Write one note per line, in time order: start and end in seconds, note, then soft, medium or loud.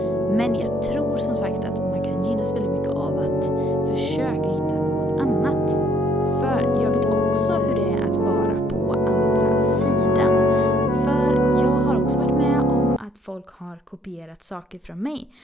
0.00 4.05 F#1 soft
0.00 0.62 E3 soft
0.00 1.82 A3 soft
0.00 0.58 F#4 soft
0.00 0.64 C#5 medium
0.60 2.94 F#3 soft
0.60 1.20 B4 soft
0.60 1.52 D5 medium
1.22 1.80 A4 soft
1.77 4.11 C#4 soft
1.77 2.94 A4 soft
1.77 2.39 C#5 medium
2.37 2.94 B4 medium
2.94 3.53 D3 soft
2.94 4.07 F#4 soft
2.94 4.11 A4 medium
3.52 4.10 C#3 soft
4.08 8.53 F#1 medium
4.08 5.22 D#3 soft
4.08 6.18 D#4 soft
4.08 6.42 F#4 soft
4.08 5.26 A#4 medium
5.23 5.87 D#3 medium
5.23 6.50 G#4 medium
5.86 7.34 C#3 medium
6.46 7.05 B3 medium
6.46 7.42 G#4 medium
6.46 8.00 C#5 medium
7.03 7.60 A3 medium
7.58 8.66 C#3 medium
7.58 8.70 G#3 medium
7.58 8.68 F4 medium
8.17 8.51 A4 medium
8.69 10.89 F#1 medium
8.69 9.75 F#3 medium
8.69 9.75 A3 medium
8.69 9.74 F#4 medium
8.69 9.81 B4 medium
9.77 10.86 F#3 medium
9.77 10.90 A3 medium
9.77 10.85 F#4 medium
9.77 10.90 C#5 loud
10.87 12.03 D2 medium
10.87 12.05 F#3 medium
10.87 12.04 B3 medium
10.87 12.02 F#4 medium
10.87 12.05 B4 medium
12.04 12.96 C#2 medium
12.04 12.96 F3 medium
12.04 12.96 B3 medium
12.04 12.96 C#4 medium
12.04 12.96 G#4 medium